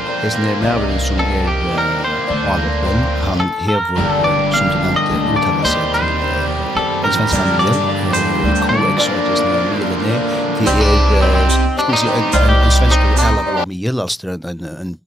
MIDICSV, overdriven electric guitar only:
0, 0, Header, 1, 3, 480
1, 0, Start_track
1, 0, Tempo, 558140
1, 532, Time_signature, 3, 2, 24, 8
1, 11732, End_track
2, 0, Start_track
2, 0, Title_t, "Overdriven electric guitar"
2, 0, Program_c, 0, 29
2, 0, Note_on_c, 0, 50, 69
2, 0, Note_on_c, 0, 58, 64
2, 0, Note_on_c, 0, 65, 71
2, 46, Note_on_c, 0, 60, 67
2, 280, Note_off_c, 0, 58, 0
2, 284, Note_on_c, 0, 58, 54
2, 289, Note_off_c, 0, 50, 0
2, 522, Note_on_c, 0, 48, 69
2, 535, Note_off_c, 0, 65, 0
2, 548, Note_off_c, 0, 58, 0
2, 767, Note_on_c, 0, 58, 64
2, 793, Note_off_c, 0, 60, 0
2, 1004, Note_on_c, 0, 60, 64
2, 1248, Note_on_c, 0, 67, 69
2, 1491, Note_off_c, 0, 60, 0
2, 1501, Note_on_c, 0, 60, 65
2, 1728, Note_off_c, 0, 48, 0
2, 1733, Note_off_c, 0, 58, 0
2, 1744, Note_on_c, 0, 58, 59
2, 1971, Note_off_c, 0, 67, 0
2, 1971, Note_on_c, 0, 50, 71
2, 1977, Note_off_c, 0, 60, 0
2, 1978, Note_off_c, 0, 58, 0
2, 2214, Note_on_c, 0, 58, 68
2, 2448, Note_on_c, 0, 60, 68
2, 2690, Note_on_c, 0, 65, 71
2, 2931, Note_off_c, 0, 60, 0
2, 2932, Note_off_c, 0, 50, 0
2, 2932, Note_off_c, 0, 65, 0
2, 2934, Note_off_c, 0, 58, 0
2, 3408, Note_on_c, 0, 43, 88
2, 3414, Note_on_c, 0, 50, 85
2, 3426, Note_on_c, 0, 55, 85
2, 3428, Note_on_c, 0, 58, 90
2, 3437, Note_on_c, 0, 62, 89
2, 3440, Note_on_c, 0, 67, 95
2, 4835, Note_off_c, 0, 43, 0
2, 4838, Note_off_c, 0, 50, 0
2, 4845, Note_off_c, 0, 55, 0
2, 4848, Note_on_c, 0, 51, 87
2, 4850, Note_off_c, 0, 62, 0
2, 4855, Note_off_c, 0, 58, 0
2, 4858, Note_on_c, 0, 55, 97
2, 4868, Note_on_c, 0, 60, 99
2, 4875, Note_off_c, 0, 67, 0
2, 4878, Note_on_c, 0, 67, 107
2, 6275, Note_off_c, 0, 51, 0
2, 6280, Note_off_c, 0, 55, 0
2, 6285, Note_off_c, 0, 60, 0
2, 6290, Note_off_c, 0, 67, 0
2, 6290, Note_on_c, 0, 43, 92
2, 6297, Note_on_c, 0, 50, 95
2, 6304, Note_on_c, 0, 55, 99
2, 6309, Note_on_c, 0, 58, 93
2, 6310, Note_on_c, 0, 62, 101
2, 6314, Note_on_c, 0, 67, 97
2, 7711, Note_off_c, 0, 50, 0
2, 7715, Note_on_c, 0, 46, 93
2, 7716, Note_off_c, 0, 43, 0
2, 7722, Note_off_c, 0, 58, 0
2, 7723, Note_off_c, 0, 55, 0
2, 7726, Note_off_c, 0, 62, 0
2, 7727, Note_off_c, 0, 67, 0
2, 7728, Note_on_c, 0, 50, 107
2, 7732, Note_on_c, 0, 58, 101
2, 7737, Note_on_c, 0, 62, 110
2, 7745, Note_on_c, 0, 65, 100
2, 9148, Note_off_c, 0, 46, 0
2, 9155, Note_off_c, 0, 50, 0
2, 9157, Note_off_c, 0, 58, 0
2, 9158, Note_on_c, 0, 48, 101
2, 9159, Note_off_c, 0, 62, 0
2, 9163, Note_off_c, 0, 65, 0
2, 9169, Note_on_c, 0, 51, 97
2, 9177, Note_on_c, 0, 55, 114
2, 9178, Note_on_c, 0, 60, 109
2, 9182, Note_on_c, 0, 67, 100
2, 9381, Note_off_c, 0, 51, 0
2, 9392, Note_on_c, 0, 51, 78
2, 9398, Note_off_c, 0, 55, 0
2, 9401, Note_on_c, 0, 55, 76
2, 9404, Note_off_c, 0, 60, 0
2, 9407, Note_on_c, 0, 60, 77
2, 9413, Note_off_c, 0, 67, 0
2, 9417, Note_on_c, 0, 67, 85
2, 9634, Note_off_c, 0, 51, 0
2, 9636, Note_off_c, 0, 48, 0
2, 9639, Note_on_c, 0, 48, 96
2, 9644, Note_on_c, 0, 51, 94
2, 9651, Note_off_c, 0, 55, 0
2, 9654, Note_on_c, 0, 55, 108
2, 9655, Note_off_c, 0, 60, 0
2, 9658, Note_on_c, 0, 60, 99
2, 9660, Note_off_c, 0, 67, 0
2, 9663, Note_on_c, 0, 67, 91
2, 9742, Note_off_c, 0, 67, 0
2, 9752, Note_on_c, 0, 67, 81
2, 9763, Note_off_c, 0, 60, 0
2, 9765, Note_off_c, 0, 55, 0
2, 9766, Note_on_c, 0, 60, 68
2, 9776, Note_on_c, 0, 55, 57
2, 9875, Note_off_c, 0, 51, 0
2, 9878, Note_off_c, 0, 55, 0
2, 9879, Note_off_c, 0, 67, 0
2, 9887, Note_off_c, 0, 60, 0
2, 10005, Note_off_c, 0, 48, 0
2, 10233, Note_on_c, 0, 67, 83
2, 10248, Note_on_c, 0, 60, 71
2, 10260, Note_on_c, 0, 55, 66
2, 10357, Note_off_c, 0, 55, 0
2, 10357, Note_on_c, 0, 51, 68
2, 10367, Note_on_c, 0, 55, 72
2, 10372, Note_off_c, 0, 60, 0
2, 10373, Note_off_c, 0, 67, 0
2, 10375, Note_on_c, 0, 60, 76
2, 10383, Note_on_c, 0, 67, 77
2, 10473, Note_off_c, 0, 67, 0
2, 10484, Note_on_c, 0, 67, 74
2, 10496, Note_off_c, 0, 60, 0
2, 10498, Note_off_c, 0, 55, 0
2, 10499, Note_on_c, 0, 60, 74
2, 10508, Note_on_c, 0, 55, 66
2, 10590, Note_off_c, 0, 51, 0
2, 10592, Note_on_c, 0, 48, 101
2, 10600, Note_on_c, 0, 51, 98
2, 10601, Note_off_c, 0, 55, 0
2, 10607, Note_off_c, 0, 67, 0
2, 10611, Note_off_c, 0, 60, 0
2, 10612, Note_on_c, 0, 55, 93
2, 10615, Note_on_c, 0, 60, 112
2, 10617, Note_on_c, 0, 67, 116
2, 10827, Note_off_c, 0, 51, 0
2, 10836, Note_off_c, 0, 55, 0
2, 10838, Note_on_c, 0, 51, 76
2, 10846, Note_on_c, 0, 55, 79
2, 10853, Note_off_c, 0, 67, 0
2, 10854, Note_off_c, 0, 60, 0
2, 10857, Note_on_c, 0, 60, 75
2, 10863, Note_on_c, 0, 67, 88
2, 11059, Note_off_c, 0, 48, 0
2, 11065, Note_off_c, 0, 51, 0
2, 11069, Note_on_c, 0, 48, 92
2, 11073, Note_off_c, 0, 55, 0
2, 11076, Note_on_c, 0, 51, 101
2, 11084, Note_on_c, 0, 55, 97
2, 11087, Note_off_c, 0, 60, 0
2, 11089, Note_off_c, 0, 67, 0
2, 11090, Note_on_c, 0, 60, 103
2, 11100, Note_on_c, 0, 67, 109
2, 11189, Note_off_c, 0, 67, 0
2, 11199, Note_on_c, 0, 67, 69
2, 11203, Note_off_c, 0, 60, 0
2, 11206, Note_on_c, 0, 60, 69
2, 11213, Note_off_c, 0, 55, 0
2, 11223, Note_on_c, 0, 55, 65
2, 11307, Note_off_c, 0, 51, 0
2, 11312, Note_off_c, 0, 55, 0
2, 11317, Note_off_c, 0, 67, 0
2, 11318, Note_off_c, 0, 60, 0
2, 11440, Note_off_c, 0, 48, 0
2, 11678, Note_on_c, 0, 67, 78
2, 11690, Note_on_c, 0, 60, 71
2, 11702, Note_on_c, 0, 55, 67
2, 11732, Note_off_c, 0, 55, 0
2, 11732, Note_off_c, 0, 60, 0
2, 11732, Note_off_c, 0, 67, 0
2, 11732, End_track
3, 0, Start_track
3, 0, Title_t, "Muted overdriven electric guitar strokes"
3, 9885, Note_on_c, 9, 29, 53
3, 9971, Note_off_c, 9, 29, 0
3, 11317, Note_on_c, 9, 29, 47
3, 11403, Note_off_c, 9, 29, 0
3, 11732, End_track
0, 0, End_of_file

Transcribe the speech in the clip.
Hesen er maveren som er uh, avloppen, han hever, uh, som du nevnte, uttala seg til uh, en svenska mil, uh, KX og etter sånne milen er, til er, uh, skulle si, en, en, en svensker elaboa mil, altså en, en, en